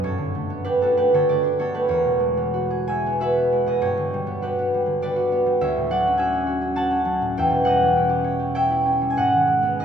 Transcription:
Already playing: B3 B4
0.04 G2 A4 C#5
0.18 D3
0.35 A3
0.50 B3
0.64 D4 G4 B4
0.81 B3 F#4 A4
0.97 A3 G4 B4
1.13 D3 A4 C#5
1.29 A3 B4 D5
1.43 D4
1.59 B3 A4 C#5
1.74 A3 G4 B4
1.88 E2 A#4 C#5
2.04 B2
2.20 G#3
2.37 B3
2.54 F#4
2.71 G#4
2.88 F#4 E5 G#5
3.06 B3
3.20 F#4 B4 E5
3.37 B3
3.52 G#3
3.66 B2 B4 D#5
3.82 G2 G4 C#5
3.98 D3
4.14 G3
4.27 B3
4.42 F#4 G4 B4
4.59 B3
4.74 G3
4.86 D3
5.02 G3 B4 D5
5.16 F#4
5.32 B3
5.46 G3
5.61 D2 C#5 E5
5.77 A2
5.90 F#3 D5 F#5
6.06 C#4
6.18 F#4 E5 G#5
6.33 C#4
6.47 F#4
6.61 C#4
6.76 F#4 F#5 A5
6.91 C#4
7.05 F#3
7.22 A2
7.38 E2 E5 G5
7.51 B2
7.65 G3 D#5 F#5
7.82 C#4
7.96 E4
8.09 G4
8.24 C#5
8.39 G4
8.55 C#5 E5 G5
8.70 E4
8.85 C#4
9.01 G3
9.10 G#5
9.17 G#2 D#5 F#5
9.34 D#3
9.47 G#3
9.63 B3
9.80 D#4 B4 D#5

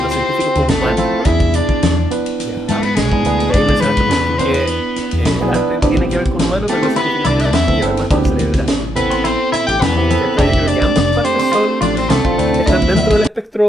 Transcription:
Already playing: D2 C4 E4 F4 G4 C5
0.11 C4 C5, hi-hat pedal, ride, muted conga
0.40 muted fingered electric bass stroke, hi-hat pedal, ride, muted conga
0.55 D2, ride
0.69 A1 A3 A4, snare, hi-hat pedal, ride, high conga, low conga
0.84 C4 E4 F4 A4
0.97 C4 E4 F4 A4, hi-hat pedal, ride, high conga
1.13 muted fingered electric bass stroke
1.25 E2 B3 D4 E4 G#4 E5, kick, hi-hat pedal, ride, muted conga
1.40 kick
1.54 D4 D5, hi-hat pedal, ride
1.69 muted fingered electric bass stroke, kick
1.83 E2, snare, hi-hat pedal, ride, muted conga, high conga
2.11 B3 D4 E4 B4, hi-hat pedal, ride
2.26 ride
2.40 hi-hat pedal, ride, muted conga
2.68 G#2 A3 A4, hi-hat pedal, ride, muted conga, high conga
2.83 B3 B4, ride
2.96 B1 G#3 G#4, snare, hi-hat pedal, ride, high conga
3.12 G#2 B3 D4 E4 G#4, kick
3.25 D2 B3 D4 E4 G#4, hi-hat pedal, ride
3.40 ride
3.51 G#2 B3 D4 E4 G#4 D5, kick, hi-hat pedal, ride, muted conga
3.69 kick
3.81 B3 B4, hi-hat pedal, ride, high conga
3.97 kick, ride
4.11 E2, snare, hi-hat pedal, ride, muted conga
4.38 B3 C4 D4 E4 B4 C5, hi-hat pedal, ride, low conga
4.53 B3 B4, ride
4.67 hi-hat pedal, ride, muted conga
4.96 muted fingered electric bass stroke, snare, hi-hat pedal, ride, muted conga
5.11 E2, ride
5.25 B1 B5, snare, hi-hat pedal, ride, high conga, low conga
5.41 B3 D4 E4 G#4
5.53 B3 D4 E4 B4 E5, hi-hat pedal, ride, high conga
5.70 muted fingered electric bass stroke
5.82 A1 B3 C4 D4 E4 G4, kick, hi-hat pedal, ride, muted conga
5.97 kick
6.11 hi-hat pedal, ride
6.26 muted fingered electric bass stroke, kick
6.39 A1, snare, hi-hat pedal, ride, muted conga, high conga
6.68 A3 B3 C4 E4 G4 A4, hi-hat pedal, ride
6.83 C4, ride
6.96 B3 E4 B4, hi-hat pedal, ride, muted conga
7.25 C2 D4 E4 D5, snare, hi-hat pedal, ride, muted conga, high conga
7.40 E4 E5, snare, ride
7.46 D4 D5
7.53 E2 B3 E4 E5, snare, hi-hat pedal, ride, high conga
7.67 D2 B3 C4 E4 A4, kick
7.82 G1 B3 C4 E4 A4, hi-hat pedal, ride
7.97 snare, ride
8.10 D2 B3 C4 D4 E4 G4, kick, hi-hat pedal, ride, muted conga
8.25 kick
8.39 hi-hat pedal, ride, high conga
8.54 kick, snare, ride
8.68 A1, snare, hi-hat pedal, ride, muted conga
8.96 B3 C4 E4 A4 B4, hi-hat pedal, ride, low conga
9.11 C4, ride
9.24 C4 E4 C5, hi-hat pedal, ride, muted conga
9.52 E4 E5, muted fingered electric bass stroke, hi-hat pedal, ride, muted conga
9.67 A1 G4 G5, ride
9.81 E2 B3 B4, snare, hi-hat pedal, ride, high conga, low conga
9.96 B3 C4 E4 G4
10.10 B3 C4 E4 A4, hi-hat pedal, ride, high conga
10.26 muted fingered electric bass stroke
10.38 F1 A3 C4 D4 E4 G4 E5, kick, hi-hat pedal, ride, muted conga
10.53 kick
10.68 D4 D5, hi-hat pedal, ride
10.82 muted fingered electric bass stroke, kick, snare
10.96 F1, snare, hi-hat pedal, ride, muted conga, high conga
11.11 snare
11.24 A3 C4 D4 G4 C5, hi-hat pedal, ride
11.39 C4, ride
11.52 F4, hi-hat pedal, ride, muted conga
11.81 A1 D4 F4 D5, snare, hi-hat pedal, ride, muted conga, high conga
11.96 C4 C5, snare, ride
12.09 C2 A3 C4 A4, snare, hi-hat pedal, ride, high conga
12.24 A1 A3 C4 D4 F4, kick
12.38 D2 A3 C4 D4 E4, hi-hat pedal, ride
12.54 ride
12.66 D2 F3 A3 B3 D4 E4 E5, kick, hi-hat pedal, ride, muted conga
12.82 kick
12.95 hi-hat pedal, ride, high conga
13.11 kick, snare, ride

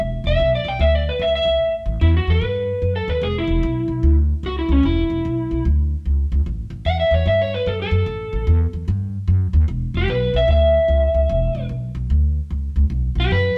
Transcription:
0.00 E1
0.24 E1 E5
0.40 B1
0.55 D5
0.65 B1 G5
0.79 D2 E5
0.95 D5
1.09 B4
1.19 C#2 E5
1.35 E5
1.45 C#2
1.60 A1
1.86 A1
2.01 E2 E4
2.17 F#4
2.27 E2 A4
2.41 G2 B4
2.82 F#2
2.96 A4
3.08 D#2 B4
3.21 E1 G#4
3.38 E4
3.48 E1
3.63 B1
3.88 B1
4.03 D2
4.43 C#2 F#4
4.59 E4
4.69 C#2 C#4
4.83 E1 E4
5.10 E1
5.25 B1
5.51 B1
5.65 D2
6.05 C#2
6.32 C#2
6.46 A1
6.70 A1
6.85 E2 F#5
7.00 E5
7.11 E2 C#5
7.26 G2 E5
7.42 C#5
7.54 B4
7.66 F#2 A4
7.82 A4
7.91 F#2
8.06 A1
8.33 A1
8.47 E2
8.73 E2
8.88 G2
9.28 F#2
9.53 D#2
9.68 E1
9.94 E1 G4
10.08 B1 B4
10.34 B1 E5
10.48 D2 E5
10.88 C#2
11.14 C#2
11.29 E1
11.55 E1
11.69 B1
11.95 B1
12.10 D2
12.51 C#2
12.76 C#2
12.90 B1
13.15 B1
13.20 G4
13.31 F#2 B4

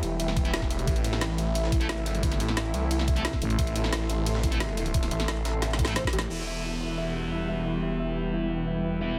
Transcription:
Already playing: E3 G3 A3 E4 G4 B4 E5 G5
0.03 E1 E4, closed hi-hat, ride
0.20 E1 E5, closed hi-hat, ride
0.28 snare
0.37 E4, kick, closed hi-hat, ride
0.45 E3 B3 E4, closed hi-hat
0.54 E4, snare, closed hi-hat, ride
0.62 kick, snare
0.70 E5, closed hi-hat, ride
0.79 closed hi-hat
0.87 A1 C3 E4 A4, kick, closed hi-hat, ride
0.96 closed hi-hat
1.04 A1 E5, closed hi-hat, ride
1.13 snare
1.21 E4, snare, closed hi-hat, ride
1.30 snare
1.38 E4, closed hi-hat, ride
1.55 E5, closed hi-hat, ride
1.64 snare
1.72 E4, kick, closed hi-hat, ride
1.80 A3 E4 A4, closed hi-hat
1.89 E4 C6, snare, closed hi-hat, ride
1.98 G#1, ride
2.06 E5, snare, closed hi-hat, ride
2.15 closed hi-hat
2.23 G1 E4, kick, closed hi-hat, ride
2.32 snare, closed hi-hat, ride
2.40 A1 E4, closed hi-hat, ride
2.48 snare
2.57 E5, snare, closed hi-hat, ride
2.65 ride
2.74 C2 E4, closed hi-hat, ride
2.91 E4, closed hi-hat, ride
2.99 snare
3.08 E5, kick, closed hi-hat, ride
3.16 A3 E4 A4, closed hi-hat
3.25 E4, snare, closed hi-hat, ride
3.33 kick, snare
3.42 A1 E4, closed hi-hat, ride
3.50 closed hi-hat
3.59 A1 E5, kick, closed hi-hat, ride
3.67 closed hi-hat
3.76 A1 E4, closed hi-hat, ride
3.84 snare
3.93 E4, snare, closed hi-hat, ride
4.01 snare
4.10 E5, closed hi-hat, ride
4.26 E4, closed hi-hat, ride
4.35 snare
4.43 E4, kick, closed hi-hat, ride
4.52 A3 E4 A4, closed hi-hat
4.60 E5, snare, closed hi-hat, ride
4.69 ride
4.77 E4, closed hi-hat, ride
4.86 closed hi-hat
4.94 E4, kick, closed hi-hat, ride
5.03 snare, closed hi-hat, ride
5.11 A1 E5, closed hi-hat
5.20 snare, closed hi-hat, ride
5.28 E4, snare, closed hi-hat, ride
5.37 ride
5.45 A1 E4, snare, closed hi-hat, ride
5.62 E5, snare, closed hi-hat, ride
5.71 snare, ride
5.79 E4, kick, snare, closed hi-hat, ride
5.85 A4, snare
5.88 A3 E4, snare, closed hi-hat, ride
5.96 C5, snare, closed hi-hat, ride
6.04 kick, snare
6.13 A1 G4, closed hi-hat
6.19 snare, closed hi-hat
6.30 E1 E3 G3 B3 E4 G4, downlifter
6.35 B4
6.44 E5
6.48 G5
6.64 E4
6.81 E4
6.98 E5
7.15 E4
7.32 E4
7.49 E5
7.65 E4
7.82 E4
7.99 E5
8.16 E4
8.33 E4
8.50 E5
8.67 E4
8.84 E4
9.01 E3 B3 E4 A4 E5

